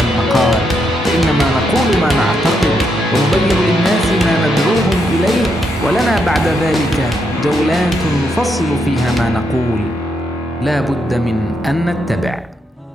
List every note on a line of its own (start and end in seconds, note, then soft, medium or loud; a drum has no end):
0.00 0.24 E1 loud
0.00 0.16 E2 loud
0.00 0.16 B2 loud
0.00 0.18 E3 loud
0.00 0.24 B3 medium
0.00 0.29 B4 loud
0.17 0.34 E2 loud
0.17 0.34 B2 loud
0.17 0.35 E3 loud
0.28 0.52 C#4 loud
0.28 0.52 C#5 loud
0.35 0.59 E1 medium
0.35 0.51 E2 medium
0.35 0.52 B2 loud
0.35 0.53 E3 loud
0.35 snare loud
0.35 crash medium
0.52 0.68 E2 medium
0.52 0.69 B2 medium
0.52 0.70 E3 loud
0.52 1.02 B3 medium
0.52 1.02 B4 loud
0.52 kick medium
0.69 0.95 E1 loud
0.69 0.86 E2 loud
0.69 0.86 B2 loud
0.69 0.87 E3 loud
0.69 kick loud
0.69 crash medium
0.87 1.03 E2 medium
0.87 1.04 B2 medium
0.87 1.05 E3 loud
1.04 1.30 E1 loud
1.04 1.20 E2 loud
1.04 1.21 B2 loud
1.04 1.22 E3 loud
1.04 1.22 B3 medium
1.04 1.24 B4 loud
1.04 snare loud
1.04 crash medium
1.22 1.38 E2 loud
1.22 1.39 B2 medium
1.22 1.40 E3 loud
1.22 1.40 A3 medium
1.22 1.41 A4 loud
1.22 kick loud
1.39 1.52 E1 loud
1.39 1.56 E2 loud
1.39 1.56 B2 loud
1.39 1.57 E3 loud
1.39 1.57 G#3 medium
1.39 1.59 G#4 loud
1.39 kick loud
1.39 crash medium
1.57 1.70 E1 loud
1.57 1.73 E2 loud
1.57 1.74 B2 loud
1.57 1.75 E3 loud
1.57 1.91 E3 medium
1.57 1.95 E4 medium
1.74 1.87 E1 medium
1.74 1.91 E2 loud
1.74 1.92 B2 loud
1.74 1.92 E3 loud
1.74 snare loud
1.74 crash medium
1.92 2.05 G#1 medium
1.92 2.09 E2 medium
1.92 2.09 B2 medium
1.92 2.10 E3 loud
1.92 1.99 A3 medium
1.92 1.99 A4 medium
1.92 kick loud
2.10 2.23 A1 loud
2.10 2.26 A2 loud
2.10 2.27 E3 loud
2.10 2.44 G#3 medium
2.10 2.27 A3 loud
2.10 2.47 G#4 medium
2.10 kick loud
2.10 crash medium
2.26 2.40 A1 medium
2.26 2.45 A2 loud
2.26 2.46 E3 loud
2.26 2.46 A3 loud
2.45 2.57 A1 medium
2.45 2.62 A2 loud
2.45 2.63 E3 loud
2.45 2.62 F#3 medium
2.45 2.63 A3 loud
2.45 2.62 F#4 loud
2.45 snare loud
2.45 crash medium
2.62 2.75 A1 loud
2.62 2.79 A2 medium
2.62 2.81 E3 loud
2.62 2.80 F#3 medium
2.62 2.80 A3 loud
2.62 2.81 F#4 medium
2.62 kick loud
2.80 3.05 A1 loud
2.80 2.97 A2 loud
2.80 2.98 E3 loud
2.80 2.97 E3 medium
2.80 2.97 A3 loud
2.80 2.97 E4 loud
2.80 kick loud
2.80 crash medium
2.98 3.14 A2 loud
2.98 3.15 E3 medium
2.98 3.31 E3 medium
2.98 3.15 A3 loud
2.98 3.33 E4 medium
3.15 3.40 A1 loud
3.15 3.32 A2 loud
3.15 3.33 E3 loud
3.15 3.33 A3 loud
3.15 snare loud
3.15 crash medium
3.33 3.49 A2 medium
3.33 3.50 E3 loud
3.33 3.50 F#3 medium
3.33 3.50 A3 medium
3.33 3.51 F#4 medium
3.33 kick loud
3.50 3.75 A1 loud
3.50 3.68 A2 loud
3.50 3.68 E3 loud
3.50 4.00 E3 medium
3.50 3.69 A3 loud
3.50 4.03 E4 medium
3.50 kick loud
3.50 crash medium
3.69 3.85 A2 medium
3.69 3.85 E3 medium
3.69 3.85 A3 loud
3.85 4.11 A1 medium
3.85 4.02 A2 loud
3.85 4.03 E3 loud
3.85 4.03 A3 loud
3.85 snare loud
3.85 crash medium
4.03 4.20 A2 medium
4.03 4.20 E3 loud
4.03 4.70 E3 medium
4.03 4.21 A3 loud
4.03 4.70 E4 medium
4.03 kick medium
4.21 4.33 A1 loud
4.21 4.37 A2 loud
4.21 4.38 E3 loud
4.21 4.38 A3 loud
4.21 kick loud
4.21 crash medium
4.38 4.52 A1 medium
4.38 4.55 A2 loud
4.38 4.56 E3 medium
4.38 4.56 A3 loud
4.57 4.69 A1 loud
4.57 4.73 A2 loud
4.57 4.74 E3 loud
4.57 4.74 A3 loud
4.57 snare loud
4.57 crash medium
4.75 4.87 F#1 medium
4.75 4.91 A2 medium
4.75 4.91 E3 medium
4.75 4.91 A3 loud
4.75 snare medium
4.92 5.08 E1 medium
4.92 5.08 E2 medium
4.92 5.08 B2 loud
4.92 5.10 E3 loud
4.92 kick loud
4.92 open hi-hat medium
5.09 5.26 E1 medium
5.09 5.26 E2 medium
5.09 5.26 B2 medium
5.09 5.27 E3 medium
5.27 5.44 E1 medium
5.27 5.44 E2 medium
5.27 5.44 B2 medium
5.27 5.45 E3 loud
5.27 snare loud
5.27 open hi-hat medium
5.45 5.61 E1 medium
5.45 5.62 E2 medium
5.45 5.62 B2 medium
5.45 5.63 E3 medium
5.45 kick medium
5.62 5.79 E1 medium
5.62 5.80 E2 medium
5.62 5.80 B2 medium
5.62 5.81 E3 medium
5.62 kick loud
5.62 open hi-hat medium
5.81 5.97 B1 medium
5.81 5.98 E2 loud
5.81 5.98 B2 medium
5.81 5.99 E3 loud
5.99 6.17 E2 loud
5.99 6.15 E2 medium
5.99 6.17 B2 loud
5.99 6.18 E3 loud
5.99 snare loud
5.99 open hi-hat medium
6.17 6.34 E1 medium
6.17 6.35 E2 medium
6.17 6.35 B2 medium
6.17 6.36 E3 medium
6.17 kick medium
6.36 6.52 E1 medium
6.36 6.54 E2 loud
6.36 6.54 B2 medium
6.36 6.54 E3 loud
6.36 kick loud
6.36 open hi-hat medium
6.55 6.72 E1 medium
6.55 6.73 E2 medium
6.55 6.73 B2 medium
6.55 6.74 E3 medium
6.74 6.91 E1 medium
6.74 6.92 E2 medium
6.74 6.92 B2 medium
6.74 6.93 E3 loud
6.74 snare loud
6.74 open hi-hat medium
6.92 7.10 E1 medium
6.92 7.11 E2 medium
6.92 7.11 B2 medium
6.92 7.12 E3 medium
6.92 kick medium
7.12 7.30 E1 medium
7.12 7.31 E2 medium
7.12 7.31 B2 medium
7.12 7.31 E3 loud
7.12 kick loud
7.12 snare medium
7.32 7.50 B1 medium
7.32 7.50 E2 medium
7.32 7.51 B2 medium
7.32 7.51 E3 medium
7.51 7.70 E2 medium
7.51 7.71 B2 loud
7.51 7.71 E3 loud
7.51 snare medium
7.71 7.90 E1 medium
7.71 7.90 E2 medium
7.71 7.91 B2 medium
7.71 7.91 E3 medium
7.71 snare medium
7.91 12.21 E1 medium
7.91 12.24 E2 medium
7.91 12.26 B2 loud
7.91 12.28 E3 loud
7.91 kick medium
7.91 crash medium
8.96 snare medium
9.07 snare medium
9.17 kick medium